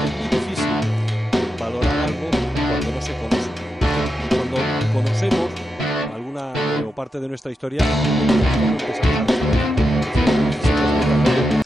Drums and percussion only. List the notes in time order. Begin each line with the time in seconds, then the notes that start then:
0.06 ride
0.20 snare
0.32 snare, ride
0.57 ride
0.82 ride
1.08 ride
1.33 snare, ride
1.58 ride
1.82 kick, ride
2.07 ride
2.32 snare, ride
2.56 ride
2.81 ride
3.06 ride
3.31 snare, ride
3.56 ride
3.81 kick, crash
4.06 ride
4.19 snare
4.31 snare, ride
4.56 ride
4.81 ride
5.06 ride
5.31 snare, ride
5.56 ride
7.79 kick, crash
8.04 ride
8.29 snare, ride
8.41 kick
8.53 ride
8.79 ride
9.03 kick, ride
9.28 snare, ride
9.53 kick, ride
9.77 kick, ride
10.02 ride
10.15 kick
10.27 snare, ride
10.52 ride
10.64 kick
10.77 ride
11.02 ride
11.26 snare, ride
11.51 ride